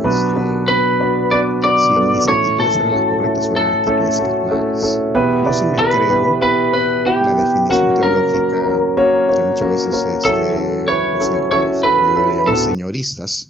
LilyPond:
<<
  \new Staff \with { instrumentName = "Lead electric guitar" } { \time 4/4 \key fis \phrygian \tempo 4 = 94 r4 b'4 d''8 d''4 cis''8 | a'4. a'2 r8 | r4 b'4 b'8 b'8 g'4 | fis'8 ais'2. r8 |
a'4 cis''4 cis''8 b'4 a'8 | }
  \new Staff \with { instrumentName = "Grand piano" } { \time 4/4 \key fis \phrygian <b d' fis' b'>8 <b d' fis' b'>8 <b d' fis' b'>8 <b d' fis' d''>8 <b d' fis' b'>8 <b d' fis' b'>8 <b d' fis' a'>8 <a cis' e' a'>8~ | <a cis' e' a'>8 <a cis' e' fis'>8 <a cis' e' a'>8 <a cis' e' a'>8 <a cis' e' a'>8 <a cis' e' fis'>8 <a cis' e' a'>8 <a cis' e' a'>8 | <b e' g' b'>8 <b e' g' d''>8 <b e' g' a'>8 <b e' g' b'>8 <b e' g' b'>8 <b e' g' b'>8 <b e' g' b'>8 <b e' g' b'>8 | <ais cis' fis' ais'>8 <ais cis' fis' ais'>8 <ais cis' fis' ais'>8 <ais cis' fis' ais'>8 <ais cis' fis' cis''>8 <ais cis' fis' cis''>8 <ais cis' fis' ais'>8 <ais cis' fis' ais'>8 |
<cis' e' fis' a'>8 <cis' e' fis' a'>8 <cis' e' fis' b'>8 <cis' e' fis' a'>8 <cis' e' fis' a'>8 <cis' e' fis' a'>8 <cis' e' fis' a'>8 <b d' fis' a'>8 | }
  \new Staff \with { instrumentName = "Grand piano" } { \clef bass \time 4/4 \key fis \phrygian <b, fis>2.~ <b, fis>8 <a, e>8~ | <a, e>2.~ <a, e>8 r8 | <e, b,>1 | <fis, cis>1 |
<fis, cis>2.~ <fis, cis>8 <d, a,>8 | }
>>